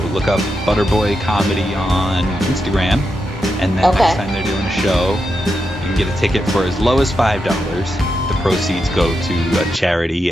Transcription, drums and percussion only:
0.19 kick
0.37 snare, open hi-hat
0.70 kick
0.88 kick, open hi-hat
1.39 snare, open hi-hat
1.90 kick, open hi-hat
2.23 kick
2.40 snare, open hi-hat
2.74 kick
2.91 kick, open hi-hat
3.42 snare, open hi-hat
3.92 kick, open hi-hat
4.44 snare
4.77 snare
4.87 snare
4.94 kick, open hi-hat
5.45 snare, open hi-hat
5.96 kick, open hi-hat
6.29 kick
6.46 snare, open hi-hat
6.80 kick
6.98 kick, open hi-hat
7.49 snare, open hi-hat
7.99 kick, open hi-hat
8.33 kick
8.50 snare, open hi-hat
8.83 kick
9.00 kick, open hi-hat
9.52 snare, open hi-hat

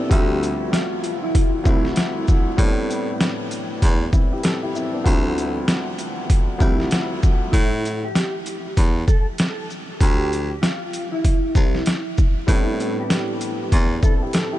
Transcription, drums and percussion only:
0.11 kick, closed hi-hat
0.43 closed hi-hat, shaker
0.73 snare, closed hi-hat
1.04 closed hi-hat, shaker
1.35 kick, closed hi-hat
1.65 kick, shaker
1.85 snare
1.96 snare, closed hi-hat
2.28 kick, shaker
2.58 kick, closed hi-hat
2.90 closed hi-hat, shaker
3.21 snare, closed hi-hat
3.51 closed hi-hat, shaker
3.82 kick, closed hi-hat
4.13 kick, shaker
4.43 snare, closed hi-hat
4.75 shaker
5.06 kick, closed hi-hat
5.38 closed hi-hat, shaker
5.68 snare, closed hi-hat
5.99 closed hi-hat, shaker
6.30 kick, closed hi-hat
6.60 kick, shaker
6.80 snare
6.91 snare, closed hi-hat
7.23 kick, shaker
7.53 kick, closed hi-hat
7.85 closed hi-hat, shaker
8.15 snare, closed hi-hat
8.46 closed hi-hat, shaker
8.77 kick, closed hi-hat
9.08 kick, shaker
9.38 snare, closed hi-hat
9.70 shaker
10.01 kick, closed hi-hat
10.33 closed hi-hat, shaker
10.63 snare, closed hi-hat
10.93 closed hi-hat, shaker
11.25 kick, closed hi-hat
11.55 kick, shaker
11.75 snare
11.86 snare, closed hi-hat
12.18 kick, shaker
12.48 kick, closed hi-hat
12.80 closed hi-hat, shaker
13.10 snare, closed hi-hat
13.41 closed hi-hat, shaker
13.72 kick, closed hi-hat
14.03 kick, shaker
14.33 snare, closed hi-hat

